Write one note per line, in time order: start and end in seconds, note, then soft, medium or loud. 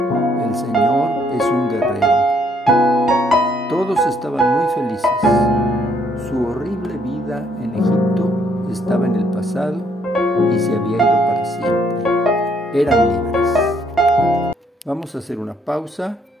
0.00 0.12 C3 medium
0.00 0.10 G#3 soft
0.00 0.11 A#3 soft
0.00 0.72 F4 medium
0.00 0.71 C#5 medium
0.10 2.66 C#3 soft
0.10 2.67 B3 soft
0.10 2.67 D#4 soft
0.15 0.73 F5 medium
0.74 1.18 G#4 medium
0.74 1.40 F5 medium
1.16 2.66 C#4 soft
1.16 2.03 G#4 soft
1.40 1.80 F4 medium
1.40 1.83 C#5 medium
1.82 1.90 F#4 medium
1.82 1.87 D#5 medium
2.02 2.64 G#4 medium
2.02 2.68 F5 medium
2.67 5.23 C#3 soft
2.67 5.24 B3 soft
2.67 5.24 D#4 soft
2.67 5.23 F4 medium
2.67 3.07 B4 medium
2.67 3.10 G#5 loud
3.08 3.30 C#5 medium
3.08 3.31 A#5 loud
3.31 3.92 D#5 medium
3.31 3.91 B5 loud
3.96 4.07 B4 medium
3.96 4.06 G#5 medium
4.39 4.99 B4 medium
4.39 4.98 G#5 medium
5.04 5.23 D#5 medium
5.04 5.25 B5 medium
5.23 7.79 D2 medium
5.23 7.80 B2 soft
5.23 7.79 G#3 medium
5.23 7.80 F4 medium
5.23 5.84 D5 medium
5.23 5.83 G#5 medium
7.75 10.33 G#2 medium
7.75 8.85 F#3 medium
7.82 10.39 C3 medium
7.82 8.87 A#3 medium
8.86 10.35 F#3 soft
8.86 10.36 G#3 soft
8.86 10.37 A#3 soft
10.04 10.14 C5 medium
10.15 10.97 F4 medium
10.15 10.96 C#5 medium
10.35 12.91 A#2 soft
10.35 11.63 F3 soft
10.35 12.92 G#3 soft
10.40 12.93 C#4 medium
10.99 11.61 G#4 medium
10.99 11.65 F5 medium
11.62 12.92 F3 soft
11.62 12.04 F4 medium
11.62 12.02 C5 medium
11.67 12.93 A#3 soft
12.05 12.26 F4 medium
12.05 12.25 C#5 medium
12.26 12.87 G#4 medium
12.26 12.92 D#5 medium
12.87 14.53 D#2 soft
12.87 14.16 C#3 soft
12.91 14.53 A#3 soft
12.91 13.02 A#4 medium
12.91 13.01 F5 loud
12.98 13.34 F4 medium
13.34 13.55 F4 medium
13.34 13.56 C#5 medium
13.55 13.68 G4 medium
13.55 13.65 D#5 medium
13.97 14.53 G#4 medium
13.97 14.53 F5 medium
14.18 14.53 C#3 soft
14.18 14.53 F3 soft
14.18 14.53 D#4 medium